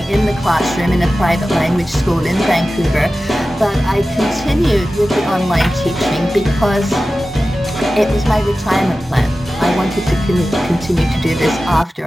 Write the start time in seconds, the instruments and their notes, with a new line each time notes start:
Already playing: fingered electric bass E1
0.00 electric slide guitar E5
0.13 fingered electric bass E1, overdriven electric guitar E2, electric slide guitar G5, kick, open hi-hat
0.43 electric slide guitar B5, open hi-hat
0.57 fingered electric bass A1, overdriven electric guitar A2, snare, open hi-hat
0.88 kick, open hi-hat
1.02 fingered electric bass G1, overdriven electric guitar G2, kick, open hi-hat
1.34 open hi-hat
1.48 fingered electric bass E1, overdriven electric guitar E2, snare, open hi-hat
1.76 fingered electric bass E1, overdriven electric guitar E2, open hi-hat
1.92 fingered electric bass E1, overdriven electric guitar E2, kick, open hi-hat
2.23 open hi-hat
2.32 snare
2.38 fingered electric bass A1, overdriven electric guitar A2, electric slide guitar G5, snare, open hi-hat
2.57 electric slide guitar E5
2.68 open hi-hat
2.84 fingered electric bass G1, overdriven electric guitar G2, kick, open hi-hat
3.02 electric slide guitar D5
3.13 open hi-hat
3.29 fingered electric bass E1, overdriven electric guitar E2, snare, open hi-hat
3.57 fingered electric bass E1, overdriven electric guitar E2, open hi-hat
3.62 electric slide guitar E5
3.74 fingered electric bass E1, overdriven electric guitar E2, kick, open hi-hat
4.03 open hi-hat
4.18 fingered electric bass A1, overdriven electric guitar A2, snare, open hi-hat
4.47 kick, open hi-hat
4.64 fingered electric bass G1, overdriven electric guitar G2, kick, open hi-hat
4.93 open hi-hat
5.10 fingered electric bass D2, overdriven electric guitar D3, electric slide guitar F#5, snare, open hi-hat
5.27 electric slide guitar C#5
5.39 electric slide guitar F#5, open hi-hat
5.55 fingered electric bass E1, overdriven electric guitar E2, electric slide guitar F#5, kick, open hi-hat
5.72 electric slide guitar C#5
5.84 electric slide guitar F#5, open hi-hat
5.93 snare
6.00 fingered electric bass A1, overdriven electric guitar A2, electric slide guitar F#5, snare, open hi-hat
6.17 electric slide guitar C#5
6.29 electric slide guitar F#5, open hi-hat
6.45 fingered electric bass G1, overdriven electric guitar G2, electric slide guitar E5, kick, open hi-hat
6.75 open hi-hat
6.89 fingered electric bass E1, overdriven electric guitar E2, electric slide guitar F#5, snare, open hi-hat
7.08 electric slide guitar C#5
7.19 fingered electric bass E1, overdriven electric guitar E2, open hi-hat
7.24 electric slide guitar F#5
7.34 fingered electric bass E1, overdriven electric guitar E2, kick, open hi-hat
7.39 electric slide guitar F#5
7.53 electric slide guitar C#5
7.64 electric slide guitar F#5, open hi-hat
7.73 snare
7.80 fingered electric bass A1, overdriven electric guitar A2, electric slide guitar F#5, snare, open hi-hat
7.99 electric slide guitar C#5
8.09 electric slide guitar F#5, kick, open hi-hat
8.25 fingered electric bass G1, overdriven electric guitar G2, electric slide guitar B5, kick, open hi-hat
8.54 open hi-hat
8.70 fingered electric bass E1, overdriven electric guitar E2, snare, open hi-hat
8.99 fingered electric bass E1, overdriven electric guitar E2, open hi-hat
9.15 fingered electric bass E1, overdriven electric guitar E2, kick, open hi-hat
9.45 electric slide guitar B4 G#5, open hi-hat
9.61 fingered electric bass A1, overdriven electric guitar A2, electric slide guitar B4 G#5, snare, open hi-hat
9.77 electric slide guitar D5 F#5
9.90 electric slide guitar D5 F#5, open hi-hat
10.06 fingered electric bass G1, overdriven electric guitar G2, electric slide guitar E5, kick, open hi-hat
10.35 open hi-hat
10.52 fingered electric bass E1, overdriven electric guitar E2, snare, open hi-hat
10.80 fingered electric bass E1, overdriven electric guitar E2, open hi-hat
10.97 fingered electric bass E1, overdriven electric guitar E2, electric slide guitar G5, kick, open hi-hat
11.14 electric slide guitar E5
11.26 electric slide guitar B4, open hi-hat
11.35 snare
11.42 fingered electric bass A1, overdriven electric guitar A2, electric slide guitar G5, snare, open hi-hat
11.60 electric slide guitar E5
11.71 kick, open hi-hat
11.75 electric slide guitar B4